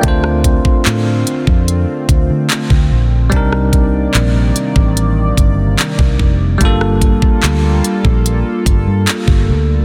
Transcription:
<<
  \new Staff \with { instrumentName = "Tine electric piano" } { \time 4/4 \key d \phrygian \tempo 4 = 73 << { bes'16 r2. r8. | r1 | r1 | } \\ { <a c' f' c''>1 | <g c' d' ees' bes'>1 | <g a bes d' f' a'>1 | } >> }
  \new Staff \with { instrumentName = "Analog synth pad" } { \time 4/4 \key d \phrygian <d a c' f'>1 | <c ees bes d''>1 | <g bes f' a'>1 | }
  \new Staff \with { instrumentName = "Fingered electric bass" } { \clef bass \time 4/4 \key d \phrygian d,8. r16 a,8 r16 f,8 r16 d,16 d16 r16 d,16 bes,,8 | c,4 bes,,8 r16 a,,8. g,,8 r16 c,16 f,,8 | g,,8. r16 d,8 r16 bes,,8 r16 g,,16 g,16 r16 g,,16 d,8 | }
  \new DrumStaff \with { instrumentName = "Drums" } \drummode { \time 4/4 <hh bd>16 ss16 <hh bd>16 bd16 <hc hh>8 hh16 bd16 hh8 <hh bd>8 <hc hh>16 bd8. | <hh bd>16 ss16 <hh bd>8 <hc hh>8 hh16 bd16 hh8 <hh bd>8 <hc hh>16 bd16 bd8 | <hh bd>16 ss16 <hh bd>16 bd16 <hc hh>8 hh16 bd16 hh8 <hh bd>8 <hc hh>16 bd8. | }
>>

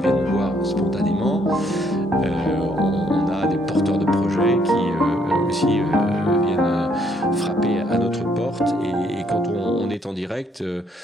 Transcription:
<<
  \new Staff \with { instrumentName = "Upright piano" } { \time 3/4 \key c \minor \tempo 4 = 91 << { r2 <ees'' g'' c'''>4 | g''8 ees'8 g''8 aes''8 g''8 ees'8 | bes''8 f'8 bes''8 c'''8 bes''8 f'8 | g''8 f'8 g''8 aes''8 g''8 f'8 |
f''8 f'8 f''8 g''8 f''8 f'8 | } \\ { c''2~ c''8 r8 | r2. | r2. | r2. |
r2. | } >> }
  \new Staff \with { instrumentName = "Upright piano" } { \clef bass \time 3/4 \key c \minor \tuplet 3/2 { c,8 g8 f8 g8 aes8 g8 ees8 f8 g8 } | c,8 ees8 g8 d'8 ees8 g,8 | g,8 f8 bes8 d'8 f8 d8 | aes,8 f8 c'4 f8 aes8 |
bes,8 f8 d'4 f8 bes8 | }
>>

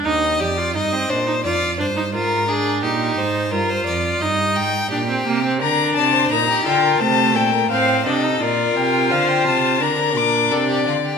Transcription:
<<
  \new Staff \with { instrumentName = "Violin" } { \time 4/4 \key ees \major \tempo 4 = 86 r1 | r1 | bes''8 a''8 bes''8 g''8 a''8 g''8 f''8 ees''8 | d''8 g''8 f''16 g''16 a''8 bes''8 d'''8 d''4 | }
  \new Staff \with { instrumentName = "Violin" } { \time 4/4 \key ees \major ees''8 d''8 ees''8 c''8 d''8 c''8 bes'8 aes'8 | g'8 c''8 bes'16 c''16 d''8 ees''8 g''8 g'4 | bes'8 d''16 c''16 bes'16 g'16 a'16 bes'16 c''8 a'16 bes'16 c''8 a'8 | bes'4 c''4 bes'4 a'16 g'16 f'16 g'16 | }
  \new Staff \with { instrumentName = "Viola" } { \time 4/4 \key ees \major ees'8 g'16 f'16 ees'16 c'16 d'16 ees'16 f'8 d'16 ees'16 f'8 d'8 | ees'4 f'4 ees'4 d'16 c'16 bes16 c'16 | d'4 ees'8 f'8 a4 c'8 d'16 ees'16 | f'2 d'2 | }
  \new Staff \with { instrumentName = "Cello" } { \clef bass \time 4/4 \key ees \major ees,8 f,8 g,8 bes,8 f,8 g,8 aes,4 | bes,8 aes,8 g,8 f,8 g,8 aes,8 bes,8 c8 | d8 c8 bes,8 d8 c8 bes,8 a,8 c8 | bes,8 c8 d8 c8 d8 bes,8 c8 d8 | }
>>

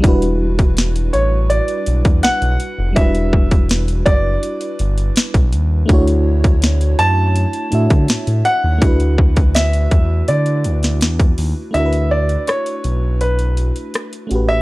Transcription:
<<
  \new Staff \with { instrumentName = "Grand piano" } { \time 4/4 \key d \major \tempo 4 = 82 r4. cis''8 d''4 fis''4 | e''4 r8 d''4. r4 | r4. a''2 fis''8~ | fis''4 e''4 d''4. r8 |
e''8 d''8 cis''4 b'4~ b'16 r8 e''16 | }
  \new Staff \with { instrumentName = "FM electric piano" } { \time 4/4 \key d \major <g d' e' fis' b'>1 | <g d' e' fis' b'>1 | <a d' e' fis' cis''>2~ <a d' e' fis' cis''>8 <a d' e' fis' e''>4. | <a d' e' fis' b'>1 |
<a d' e' fis' bes' b'>2.~ <a d' e' fis' bes' b'>8 <a cis' fis' g' b'>8 | }
  \new Staff \with { instrumentName = "Analog synth bass" } { \clef bass \time 4/4 \key d \major e,,4. a,,8. r16 b,,16 e,16 b,,16 b,,16 r16 f,,16 | e,,4. fis,,8 r8 g,,8 r16 b,,16 ees,8 | d,4. fis,8. r16 a,16 d16 a,16 a,16 r16 ees,16 | d,4. e,8 d8 d,8 e,8 ees,16 r16 |
d,4 r8 b,,4~ b,,16 r8. a,,8 | }
  \new DrumStaff \with { instrumentName = "Drums" } \drummode { \time 4/4 <hh bd>16 hh8 <hh bd>16 <hh sn>16 hh16 hh8 hh16 hh16 hh16 <hh bd>16 <hh sn>16 hh16 hh8 | <hh bd>16 hh16 bd16 <hh bd>16 <hh sn>16 hh16 <hh bd>8 hh16 hh16 hh16 hh16 <hh sn>16 <hh bd>16 hh8 | <hh bd>16 hh8 <hh bd>16 <hh sn>16 hh16 hh8 hh16 hh16 hh16 <hh bd>16 <hh sn>16 hh16 hh8 | <hh bd>16 hh16 bd16 <hh bd>16 <hh sn>16 hh16 <hh bd>8 hh16 hh16 hh16 <hh sn>16 <hh sn>16 <hh bd>16 hho8 |
hh16 hh8 hh16 <hh ss>16 hh16 hh8 hh16 hh16 hh16 hh16 <hh ss>16 hh16 hh8 | }
>>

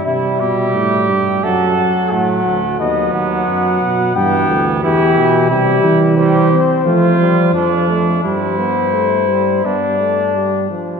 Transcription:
<<
  \new Staff \with { instrumentName = "Cornet" } { \time 4/4 \key c \major \tempo 4 = 88 e''2 fis''4 fis''4 | dis''8 fis''4. g''4 g'4 | \key g \mixolydian g'4 c''2~ c''8 r8 | c''2 d''4. r8 | }
  \new Staff \with { instrumentName = "Trumpet" } { \time 4/4 \key c \major e'8 g'4. a'4 a4 | b2 b4 e'4 | \key g \mixolydian e'4 g'8 r8 f'4 d'4 | e'2 d'4. r8 | }
  \new Staff \with { instrumentName = "Trombone" } { \clef bass \time 4/4 \key c \major g2 fis8 fis4. | fis2 e4 e4 | \key g \mixolydian g4 g8 c'8 a8 g8 f8 a8 | g8 b8 a8 g8 b8 a8 g8 f8 | }
  \new Staff \with { instrumentName = "Tuba" } { \clef bass \time 4/4 \key c \major c8 b,8 a,8 g,8 fis,4 a,8 d,8 | dis,8 dis,8 fis,8 b,8 g,8 d,8 e,8 b,8 | \key g \mixolydian c8 e4 r8 f4 f,4 | g,2 g,4. r8 | }
>>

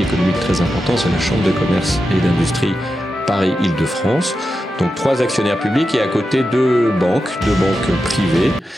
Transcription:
<<
  \new Staff \with { instrumentName = "Flugelhorn" } { \time 4/4 \key c \lydian \tempo 4 = 195 r8 d''4. a'8 f'8 g'4 | r8 d''4 g'8 f'8 g'8 g'8 g'8 | g'8 b'8 c''8 d''8 e''4 c''4 | b'8 c''8 b'8 c''8 a'8 g'8 g'8 a'8 |
a'8 c''8 d''4 fis''8 e''8 d''4 | b'8 e''8 d''8 e''8 d''8 b'4 e''8~ | e''4 d''8 c''4~ c''16 c''16 d''8. r16 | }
  \new Staff \with { instrumentName = "Distorted electric guitar" } { \time 4/4 \key c \lydian <g, d g b d' g'>1 | <g, d g b d' g'>1 | r1 | r1 |
r1 | r1 | <c g c' e'>8 <c g c' e'>8 <c g c' e'>8 <c g c' e'>8 <c g c' e'>8 <c g c' e'>8 <c g c' e'>8 <c g c' e'>8 | }
  \new Staff \with { instrumentName = "Distorted electric guitar" } { \clef bass \time 4/4 \key c \lydian <g, d g b d'>8 <g, d g b d'>8 <g, d g b d'>8 <g, d g b d'>8 <g, d g b d'>8 <g, d g b d'>8 <g, d g b d'>8 <g, d g b d'>8 | <g, d g b d'>8 <g, d g b d'>8 <g, d g b d'>8 <g, d g b d'>8 <g, d g b d'>8 <g, d g b d'>8 <g, d g b d'>8 <g, d g b d'>8 | r1 | r1 |
r1 | r1 | <c g c' e'>8 <c g c' e'>8 <c g c' e'>8 <c g c' e'>8 <c g c' e'>8 <c g c' e'>8 <c g c' e'>8 <c g c' e'>8 | }
  \new Staff \with { instrumentName = "Overdriven electric guitar" } { \clef bass \time 4/4 \key c \lydian <g, d g>8 <g, d g>8 <g, d g>8 <g, d g>8 <g, d g>8 <g, d g>8 <g, d g>8 <g, d g>8 | <g, d g>8 <g, d g>8 <g, d g>8 <g, d g>8 <g, d g>8 <g, d g>8 <g, d g>8 <g, d g>8 | <c g c'>8 <c g c'>8 <c g c'>8 <c g c'>8 <c g c'>8 <c g c'>8 <c g c'>8 <c g c'>8 | <c g c'>8 <c g c'>8 <c g c'>8 <c g c'>8 <c g c'>8 <c g c'>8 <c g c'>8 <d a d'>8 |
<d a d'>8 <d a d'>8 <d a d'>8 <d a d'>8 <d a d'>8 <d a d'>8 <d a d'>8 <g, d g>8 | <g, d g>8 <g, d g>8 <g, d g>8 <g, d g>8 <g, d g>8 <g, d g>8 <g, d g>8 <g, d g>8 | <c g c'>8 <c g c'>8 <c g c'>8 <c g c'>8 <c g c'>8 <c g c'>8 <c g c'>8 <c g c'>8 | }
  \new Staff \with { instrumentName = "Picked electric bass" } { \clef bass \time 4/4 \key c \lydian g,,4 g,,8 g,,8 d,8 g,,8 g,,8 e,8 | g,,4 g,,8 g,,8 g,,8 g,,8 g,,8 b,,8 | r1 | r1 |
r1 | r1 | c,4 g,,8 a,,8 c,8 c,8 c,8 c,8 | }
  \new DrumStaff \with { instrumentName = "Drums" } \drummode { \time 4/4 <cymc bd>4 <cymc sn>8 bd8 <cymc bd>4 <cymc sn>8 bd8 | <bd sn>8 sn8 r8 tommh8 <bd toml>4 tomfh8 tomfh8 | r4 r4 r4 r4 | r4 r4 r4 r4 |
r4 r4 r4 r4 | r4 r4 r4 r4 | <cymc bd>4 <hho sn>8 bd8 <hho bd>4 <hho sn>8 bd8 | }
>>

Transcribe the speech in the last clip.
économique très important, c'est la Chambre de commerce et d'industrie Paris-Île-de-France. Donc trois actionnaires publics et à côté deux banques, deux banques privées,